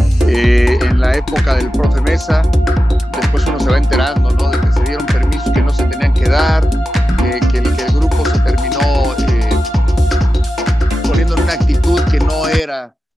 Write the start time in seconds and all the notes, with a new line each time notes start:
Already playing: sub drop
0.08 F5, closed hi-hat
0.21 D2 A3 C4 D4 F4, closed hi-hat
0.35 closed hi-hat, percussion blips
0.44 kick, claves
0.58 D2, closed hi-hat
0.67 D2, closed hi-hat, percussion blips
0.81 D2, closed hi-hat, percussion blips
0.90 kick
1.04 D2, closed hi-hat
1.14 closed hi-hat, percussion blips
1.28 closed hi-hat, percussion blips, claves
1.37 kick, clap
1.51 D2, closed hi-hat, percussion blips
1.60 closed hi-hat, percussion blips
1.74 A1, closed hi-hat
1.84 A3 C4 D4 F4, kick
1.97 closed hi-hat, percussion blips
2.07 D2 A3 C4 D4 F4, closed hi-hat, claves
2.21 closed hi-hat
2.30 kick, percussion blips
2.44 D2, closed hi-hat
2.53 D2, kick, closed hi-hat
2.67 D2, closed hi-hat, percussion blips
2.77 kick, percussion blips
2.90 D2, closed hi-hat, claves
3.00 closed hi-hat
3.14 A3 C4 D4 F4, closed hi-hat, percussion blips
3.23 kick, clap
3.37 D2, closed hi-hat, percussion blips
3.46 A3 C4 D4 F4, closed hi-hat
3.60 A1, closed hi-hat, percussion blips
3.70 A3 C4 D4 F4, kick, claves
3.83 closed hi-hat
3.93 D2 A3 C4 D4 F4, closed hi-hat, percussion blips
4.07 closed hi-hat
4.16 kick
4.30 D2, closed hi-hat
4.39 D2, closed hi-hat, percussion blips
4.53 D2, closed hi-hat, claves, percussion blips
4.63 kick
4.76 D2, closed hi-hat, percussion blips
4.86 closed hi-hat
5.00 closed hi-hat, percussion blips
5.09 kick, clap
5.23 D2, closed hi-hat, percussion blips
5.32 closed hi-hat, percussion blips, claves
5.46 A1, closed hi-hat
5.56 A3 C4 D4 F4, kick, percussion blips
5.70 closed hi-hat
5.79 D2 A3 C4 D4 F4, closed hi-hat
5.93 closed hi-hat
6.02 kick, percussion blips
6.16 D2, closed hi-hat, claves
6.25 D2, kick, closed hi-hat
6.39 D2, closed hi-hat, percussion blips
6.49 kick
6.62 D2, closed hi-hat
6.72 A1, closed hi-hat
6.86 closed hi-hat, percussion blips
6.95 kick, clap, claves
7.09 D1, closed hi-hat, percussion blips
7.18 F2 A3 C4 D4 F4, closed hi-hat, percussion blips
7.32 closed hi-hat
7.42 A3 C4 D4 F4, kick, shekere
7.56 closed hi-hat, shekere
7.65 D2 A3 C4 D4 F4, open hi-hat
7.79 closed hi-hat, percussion blips, shekere
7.88 kick, claves, shekere
8.01 D2, closed hi-hat, shekere
8.11 D2, open hi-hat, percussion blips
8.25 D2, closed hi-hat, percussion blips, shekere
8.34 kick, shekere
8.49 D2, closed hi-hat, shekere
8.58 open hi-hat, percussion blips
8.72 closed hi-hat, percussion blips, claves, shekere
8.81 kick, clap, shekere
8.94 D2, closed hi-hat, percussion blips, shekere
9.04 open hi-hat, percussion blips
9.18 A1, closed hi-hat, shekere
9.28 A3 C4 D4 F4, kick, shekere
9.41 closed hi-hat, percussion blips, shekere
9.51 D2 A3 C4 D4 F4, open hi-hat, claves
9.65 closed hi-hat, shekere
9.74 kick, percussion blips, shekere
9.88 D2, closed hi-hat, shekere
9.97 D2, kick, open hi-hat
10.11 D2, closed hi-hat, percussion blips, shekere
10.21 kick, percussion blips, shekere
10.34 D2, closed hi-hat, claves, shekere
10.44 open hi-hat
10.58 A3 C4 D4 F4, closed hi-hat, percussion blips, shekere
10.67 kick, clap, shekere
10.80 D2, closed hi-hat, percussion blips, shekere
10.91 A3 C4 D4 F4, open hi-hat
11.04 A1, closed hi-hat, percussion blips, shekere
11.14 A3 C4 D4 F4, kick, claves, shekere
11.27 closed hi-hat, shekere
11.37 D2 A3 C4 D4 F4, open hi-hat, percussion blips
11.51 closed hi-hat, shekere
11.60 kick, shekere
11.74 D2, closed hi-hat, shekere
11.84 D2, open hi-hat, percussion blips
11.97 D2, closed hi-hat, claves, percussion blips, shekere
12.07 kick, shekere
12.20 D2, closed hi-hat, percussion blips, shekere
12.30 open hi-hat
12.44 closed hi-hat, percussion blips, shekere
12.53 kick, clap, shekere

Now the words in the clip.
Eh, en la época del profe Mesa, después uno se va enterando, ¿no? De que se dieron permisos que no se tenían que dar, que, que, el, que el, grupo se terminó eh, poniendo en una actitud que no era